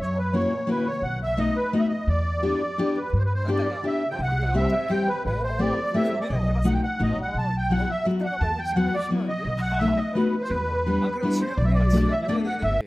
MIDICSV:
0, 0, Header, 1, 4, 480
1, 0, Start_track
1, 0, Key_signature, 1, "minor"
1, 0, Tempo, 351494
1, 1396, Time_signature, 3, 2, 24, 8
1, 17491, End_track
2, 0, Start_track
2, 0, Title_t, "Accordion"
2, 0, Program_c, 0, 21
2, 6, Note_on_c, 0, 73, 82
2, 243, Note_off_c, 0, 73, 0
2, 252, Note_on_c, 0, 71, 69
2, 462, Note_on_c, 0, 73, 70
2, 465, Note_off_c, 0, 71, 0
2, 943, Note_off_c, 0, 73, 0
2, 952, Note_on_c, 0, 71, 63
2, 1179, Note_on_c, 0, 73, 77
2, 1194, Note_off_c, 0, 71, 0
2, 1403, Note_on_c, 0, 78, 79
2, 1407, Note_off_c, 0, 73, 0
2, 1635, Note_off_c, 0, 78, 0
2, 1684, Note_on_c, 0, 76, 86
2, 1890, Note_on_c, 0, 75, 91
2, 1899, Note_off_c, 0, 76, 0
2, 2135, Note_on_c, 0, 71, 85
2, 2142, Note_off_c, 0, 75, 0
2, 2363, Note_off_c, 0, 71, 0
2, 2375, Note_on_c, 0, 75, 76
2, 2458, Note_on_c, 0, 76, 69
2, 2469, Note_off_c, 0, 75, 0
2, 2559, Note_off_c, 0, 76, 0
2, 2578, Note_on_c, 0, 75, 66
2, 2847, Note_on_c, 0, 74, 75
2, 2849, Note_off_c, 0, 75, 0
2, 4062, Note_on_c, 0, 71, 60
2, 4090, Note_off_c, 0, 74, 0
2, 4267, Note_off_c, 0, 71, 0
2, 4287, Note_on_c, 0, 71, 76
2, 4345, Note_off_c, 0, 71, 0
2, 4348, Note_on_c, 0, 72, 55
2, 4406, Note_off_c, 0, 72, 0
2, 4434, Note_on_c, 0, 71, 69
2, 4548, Note_off_c, 0, 71, 0
2, 4568, Note_on_c, 0, 72, 69
2, 4782, Note_off_c, 0, 72, 0
2, 4805, Note_on_c, 0, 74, 74
2, 5276, Note_off_c, 0, 74, 0
2, 5279, Note_on_c, 0, 76, 81
2, 5589, Note_off_c, 0, 76, 0
2, 5598, Note_on_c, 0, 79, 72
2, 5744, Note_off_c, 0, 79, 0
2, 5772, Note_on_c, 0, 78, 86
2, 6196, Note_off_c, 0, 78, 0
2, 6229, Note_on_c, 0, 76, 95
2, 6700, Note_on_c, 0, 79, 86
2, 6710, Note_off_c, 0, 76, 0
2, 6940, Note_on_c, 0, 71, 87
2, 6952, Note_off_c, 0, 79, 0
2, 7149, Note_off_c, 0, 71, 0
2, 7170, Note_on_c, 0, 71, 79
2, 7401, Note_off_c, 0, 71, 0
2, 7425, Note_on_c, 0, 72, 76
2, 7648, Note_on_c, 0, 74, 88
2, 7652, Note_off_c, 0, 72, 0
2, 8130, Note_on_c, 0, 76, 87
2, 8138, Note_off_c, 0, 74, 0
2, 8454, Note_off_c, 0, 76, 0
2, 8469, Note_on_c, 0, 74, 70
2, 8619, Note_off_c, 0, 74, 0
2, 8635, Note_on_c, 0, 75, 75
2, 9104, Note_on_c, 0, 78, 86
2, 9112, Note_off_c, 0, 75, 0
2, 9198, Note_off_c, 0, 78, 0
2, 9206, Note_on_c, 0, 79, 83
2, 9299, Note_off_c, 0, 79, 0
2, 9331, Note_on_c, 0, 78, 88
2, 9593, Note_off_c, 0, 78, 0
2, 9596, Note_on_c, 0, 75, 81
2, 9818, Note_off_c, 0, 75, 0
2, 9856, Note_on_c, 0, 78, 85
2, 10072, Note_off_c, 0, 78, 0
2, 10081, Note_on_c, 0, 81, 79
2, 10326, Note_off_c, 0, 81, 0
2, 10342, Note_on_c, 0, 79, 91
2, 10545, Note_on_c, 0, 78, 86
2, 10556, Note_off_c, 0, 79, 0
2, 10796, Note_on_c, 0, 76, 90
2, 10799, Note_off_c, 0, 78, 0
2, 11001, Note_off_c, 0, 76, 0
2, 11268, Note_on_c, 0, 78, 82
2, 11477, Note_on_c, 0, 81, 90
2, 11499, Note_off_c, 0, 78, 0
2, 11728, Note_on_c, 0, 79, 91
2, 11744, Note_off_c, 0, 81, 0
2, 11960, Note_on_c, 0, 78, 87
2, 11968, Note_off_c, 0, 79, 0
2, 12211, Note_on_c, 0, 74, 96
2, 12225, Note_off_c, 0, 78, 0
2, 12426, Note_off_c, 0, 74, 0
2, 12680, Note_on_c, 0, 75, 89
2, 13134, Note_off_c, 0, 75, 0
2, 13134, Note_on_c, 0, 78, 98
2, 13368, Note_on_c, 0, 76, 101
2, 13390, Note_off_c, 0, 78, 0
2, 13605, Note_on_c, 0, 75, 89
2, 13648, Note_off_c, 0, 76, 0
2, 13845, Note_on_c, 0, 71, 67
2, 13865, Note_off_c, 0, 75, 0
2, 14227, Note_on_c, 0, 72, 76
2, 14241, Note_off_c, 0, 71, 0
2, 14315, Note_on_c, 0, 71, 85
2, 14354, Note_off_c, 0, 72, 0
2, 15247, Note_off_c, 0, 71, 0
2, 15303, Note_on_c, 0, 71, 69
2, 15550, Note_off_c, 0, 71, 0
2, 15570, Note_on_c, 0, 72, 71
2, 15804, Note_on_c, 0, 74, 78
2, 15809, Note_off_c, 0, 72, 0
2, 15908, Note_on_c, 0, 76, 71
2, 15912, Note_off_c, 0, 74, 0
2, 16012, Note_off_c, 0, 76, 0
2, 16030, Note_on_c, 0, 74, 79
2, 16543, Note_on_c, 0, 76, 107
2, 16564, Note_off_c, 0, 74, 0
2, 16674, Note_off_c, 0, 76, 0
2, 16694, Note_on_c, 0, 76, 71
2, 16759, Note_off_c, 0, 76, 0
2, 16766, Note_on_c, 0, 74, 101
2, 16880, Note_off_c, 0, 74, 0
2, 17022, Note_on_c, 0, 78, 89
2, 17253, Note_off_c, 0, 78, 0
2, 17256, Note_on_c, 0, 76, 98
2, 17491, Note_off_c, 0, 76, 0
2, 17491, End_track
3, 0, Start_track
3, 0, Title_t, "Steel-string acoustic guitar"
3, 0, Program_c, 1, 25
3, 454, Note_on_c, 1, 58, 55
3, 462, Note_on_c, 1, 61, 50
3, 464, Note_on_c, 1, 64, 51
3, 471, Note_on_c, 1, 66, 60
3, 702, Note_off_c, 1, 58, 0
3, 702, Note_off_c, 1, 61, 0
3, 704, Note_off_c, 1, 66, 0
3, 705, Note_off_c, 1, 64, 0
3, 914, Note_on_c, 1, 58, 62
3, 922, Note_on_c, 1, 61, 49
3, 933, Note_on_c, 1, 66, 60
3, 945, Note_on_c, 1, 64, 54
3, 1172, Note_off_c, 1, 61, 0
3, 1173, Note_off_c, 1, 58, 0
3, 1173, Note_off_c, 1, 64, 0
3, 1173, Note_off_c, 1, 66, 0
3, 1873, Note_on_c, 1, 57, 52
3, 1886, Note_on_c, 1, 66, 61
3, 1888, Note_on_c, 1, 63, 48
3, 1891, Note_on_c, 1, 59, 44
3, 2128, Note_off_c, 1, 57, 0
3, 2130, Note_off_c, 1, 63, 0
3, 2132, Note_off_c, 1, 59, 0
3, 2134, Note_off_c, 1, 66, 0
3, 2363, Note_on_c, 1, 57, 59
3, 2365, Note_on_c, 1, 63, 51
3, 2368, Note_on_c, 1, 66, 61
3, 2374, Note_on_c, 1, 59, 50
3, 2610, Note_off_c, 1, 59, 0
3, 2610, Note_off_c, 1, 63, 0
3, 2612, Note_off_c, 1, 57, 0
3, 2613, Note_off_c, 1, 66, 0
3, 3313, Note_on_c, 1, 67, 67
3, 3317, Note_on_c, 1, 59, 55
3, 3320, Note_on_c, 1, 62, 51
3, 3330, Note_on_c, 1, 64, 37
3, 3566, Note_off_c, 1, 59, 0
3, 3567, Note_off_c, 1, 64, 0
3, 3568, Note_off_c, 1, 67, 0
3, 3569, Note_off_c, 1, 62, 0
3, 3797, Note_on_c, 1, 62, 65
3, 3803, Note_on_c, 1, 59, 61
3, 3811, Note_on_c, 1, 64, 52
3, 3813, Note_on_c, 1, 67, 67
3, 4050, Note_off_c, 1, 59, 0
3, 4050, Note_off_c, 1, 64, 0
3, 4052, Note_off_c, 1, 62, 0
3, 4056, Note_off_c, 1, 67, 0
3, 4748, Note_on_c, 1, 59, 55
3, 4752, Note_on_c, 1, 62, 48
3, 4761, Note_on_c, 1, 67, 67
3, 4772, Note_on_c, 1, 64, 47
3, 5006, Note_off_c, 1, 59, 0
3, 5011, Note_off_c, 1, 62, 0
3, 5011, Note_off_c, 1, 64, 0
3, 5011, Note_off_c, 1, 67, 0
3, 5233, Note_on_c, 1, 62, 52
3, 5242, Note_on_c, 1, 67, 58
3, 5246, Note_on_c, 1, 59, 48
3, 5260, Note_on_c, 1, 64, 42
3, 5492, Note_off_c, 1, 59, 0
3, 5494, Note_off_c, 1, 62, 0
3, 5494, Note_off_c, 1, 64, 0
3, 5494, Note_off_c, 1, 67, 0
3, 6198, Note_on_c, 1, 55, 60
3, 6209, Note_on_c, 1, 67, 59
3, 6210, Note_on_c, 1, 60, 54
3, 6222, Note_on_c, 1, 64, 48
3, 6457, Note_off_c, 1, 55, 0
3, 6458, Note_off_c, 1, 67, 0
3, 6459, Note_off_c, 1, 60, 0
3, 6459, Note_off_c, 1, 64, 0
3, 6684, Note_on_c, 1, 55, 52
3, 6687, Note_on_c, 1, 60, 51
3, 6695, Note_on_c, 1, 64, 40
3, 6702, Note_on_c, 1, 67, 60
3, 6938, Note_off_c, 1, 55, 0
3, 6940, Note_off_c, 1, 64, 0
3, 6941, Note_off_c, 1, 60, 0
3, 6942, Note_off_c, 1, 67, 0
3, 7635, Note_on_c, 1, 57, 66
3, 7643, Note_on_c, 1, 60, 52
3, 7653, Note_on_c, 1, 67, 60
3, 7665, Note_on_c, 1, 64, 49
3, 7894, Note_off_c, 1, 57, 0
3, 7894, Note_off_c, 1, 60, 0
3, 7895, Note_off_c, 1, 67, 0
3, 7896, Note_off_c, 1, 64, 0
3, 8115, Note_on_c, 1, 57, 64
3, 8126, Note_on_c, 1, 60, 48
3, 8130, Note_on_c, 1, 67, 53
3, 8140, Note_on_c, 1, 64, 44
3, 8374, Note_off_c, 1, 57, 0
3, 8375, Note_off_c, 1, 67, 0
3, 8376, Note_off_c, 1, 60, 0
3, 8376, Note_off_c, 1, 64, 0
3, 9074, Note_on_c, 1, 57, 58
3, 9082, Note_on_c, 1, 63, 52
3, 9083, Note_on_c, 1, 66, 62
3, 9093, Note_on_c, 1, 59, 44
3, 9333, Note_off_c, 1, 57, 0
3, 9334, Note_off_c, 1, 66, 0
3, 9337, Note_off_c, 1, 63, 0
3, 9339, Note_off_c, 1, 59, 0
3, 9552, Note_on_c, 1, 57, 67
3, 9561, Note_on_c, 1, 63, 46
3, 9562, Note_on_c, 1, 66, 58
3, 9571, Note_on_c, 1, 59, 40
3, 9815, Note_off_c, 1, 57, 0
3, 9815, Note_off_c, 1, 63, 0
3, 9817, Note_off_c, 1, 59, 0
3, 9818, Note_off_c, 1, 66, 0
3, 10514, Note_on_c, 1, 54, 53
3, 10527, Note_on_c, 1, 66, 65
3, 10531, Note_on_c, 1, 59, 49
3, 10542, Note_on_c, 1, 64, 52
3, 10779, Note_off_c, 1, 59, 0
3, 10780, Note_off_c, 1, 54, 0
3, 10780, Note_off_c, 1, 64, 0
3, 10781, Note_off_c, 1, 66, 0
3, 10997, Note_on_c, 1, 54, 65
3, 11007, Note_on_c, 1, 59, 54
3, 11010, Note_on_c, 1, 66, 53
3, 11014, Note_on_c, 1, 64, 43
3, 11259, Note_off_c, 1, 54, 0
3, 11261, Note_off_c, 1, 66, 0
3, 11263, Note_off_c, 1, 59, 0
3, 11263, Note_off_c, 1, 64, 0
3, 11961, Note_on_c, 1, 54, 63
3, 11961, Note_on_c, 1, 59, 50
3, 11972, Note_on_c, 1, 66, 68
3, 11974, Note_on_c, 1, 64, 48
3, 12217, Note_off_c, 1, 59, 0
3, 12219, Note_off_c, 1, 54, 0
3, 12219, Note_off_c, 1, 64, 0
3, 12223, Note_off_c, 1, 66, 0
3, 12434, Note_on_c, 1, 54, 58
3, 12436, Note_on_c, 1, 66, 58
3, 12449, Note_on_c, 1, 59, 52
3, 12455, Note_on_c, 1, 64, 51
3, 12694, Note_off_c, 1, 64, 0
3, 12694, Note_off_c, 1, 66, 0
3, 12695, Note_off_c, 1, 54, 0
3, 12696, Note_off_c, 1, 59, 0
3, 13395, Note_on_c, 1, 57, 71
3, 13404, Note_on_c, 1, 63, 57
3, 13414, Note_on_c, 1, 66, 63
3, 13420, Note_on_c, 1, 59, 47
3, 13657, Note_off_c, 1, 57, 0
3, 13658, Note_off_c, 1, 63, 0
3, 13659, Note_off_c, 1, 59, 0
3, 13659, Note_off_c, 1, 66, 0
3, 13861, Note_on_c, 1, 57, 55
3, 13872, Note_on_c, 1, 63, 51
3, 13880, Note_on_c, 1, 66, 66
3, 13889, Note_on_c, 1, 59, 50
3, 14129, Note_off_c, 1, 57, 0
3, 14130, Note_off_c, 1, 66, 0
3, 14131, Note_off_c, 1, 59, 0
3, 14131, Note_off_c, 1, 63, 0
3, 14833, Note_on_c, 1, 62, 49
3, 14842, Note_on_c, 1, 55, 57
3, 14846, Note_on_c, 1, 59, 49
3, 14856, Note_on_c, 1, 64, 52
3, 15095, Note_off_c, 1, 59, 0
3, 15096, Note_off_c, 1, 62, 0
3, 15097, Note_off_c, 1, 55, 0
3, 15097, Note_off_c, 1, 64, 0
3, 15327, Note_on_c, 1, 62, 57
3, 15332, Note_on_c, 1, 55, 65
3, 15341, Note_on_c, 1, 59, 47
3, 15351, Note_on_c, 1, 64, 61
3, 15583, Note_off_c, 1, 55, 0
3, 15583, Note_off_c, 1, 59, 0
3, 15584, Note_off_c, 1, 62, 0
3, 15585, Note_off_c, 1, 64, 0
3, 16286, Note_on_c, 1, 57, 65
3, 16300, Note_on_c, 1, 59, 40
3, 16300, Note_on_c, 1, 62, 43
3, 16301, Note_on_c, 1, 66, 73
3, 16542, Note_off_c, 1, 59, 0
3, 16543, Note_off_c, 1, 57, 0
3, 16544, Note_off_c, 1, 62, 0
3, 16548, Note_off_c, 1, 66, 0
3, 16773, Note_on_c, 1, 57, 57
3, 16782, Note_on_c, 1, 62, 45
3, 16783, Note_on_c, 1, 66, 65
3, 16785, Note_on_c, 1, 59, 50
3, 17024, Note_off_c, 1, 57, 0
3, 17024, Note_off_c, 1, 62, 0
3, 17027, Note_off_c, 1, 59, 0
3, 17029, Note_off_c, 1, 66, 0
3, 17491, End_track
4, 0, Start_track
4, 0, Title_t, "Upright bass"
4, 0, Program_c, 2, 32
4, 0, Note_on_c, 2, 42, 71
4, 587, Note_off_c, 2, 42, 0
4, 1391, Note_on_c, 2, 35, 63
4, 2014, Note_off_c, 2, 35, 0
4, 2829, Note_on_c, 2, 40, 68
4, 3453, Note_off_c, 2, 40, 0
4, 4274, Note_on_c, 2, 43, 74
4, 4901, Note_off_c, 2, 43, 0
4, 5719, Note_on_c, 2, 36, 76
4, 6345, Note_off_c, 2, 36, 0
4, 7169, Note_on_c, 2, 33, 60
4, 7789, Note_off_c, 2, 33, 0
4, 8605, Note_on_c, 2, 35, 87
4, 9230, Note_off_c, 2, 35, 0
4, 9563, Note_on_c, 2, 33, 81
4, 9793, Note_off_c, 2, 33, 0
4, 9808, Note_on_c, 2, 35, 43
4, 10018, Note_off_c, 2, 35, 0
4, 10028, Note_on_c, 2, 35, 72
4, 10660, Note_off_c, 2, 35, 0
4, 11480, Note_on_c, 2, 40, 86
4, 12105, Note_off_c, 2, 40, 0
4, 12904, Note_on_c, 2, 35, 72
4, 13534, Note_off_c, 2, 35, 0
4, 14340, Note_on_c, 2, 40, 69
4, 14973, Note_off_c, 2, 40, 0
4, 15807, Note_on_c, 2, 35, 91
4, 16431, Note_off_c, 2, 35, 0
4, 17235, Note_on_c, 2, 31, 89
4, 17491, Note_off_c, 2, 31, 0
4, 17491, End_track
0, 0, End_of_file